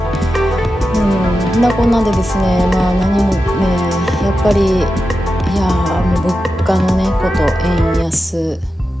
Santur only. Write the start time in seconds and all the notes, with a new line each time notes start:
Already playing: A3 E4
0.05 B3
0.35 A3
0.51 B3
0.81 A3
1.24 E4
1.70 A3
1.83 B3
2.13 A3
2.29 C4
2.58 A3
3.01 E4
3.47 A3
3.61 C4
3.91 A3
4.08 C4
4.37 A3
4.80 E4
5.26 A3
5.40 C4
5.69 A3
5.86 C4
6.16 A3
6.58 E4
6.88 A3
7.05 B3
7.34 A3
7.78 E4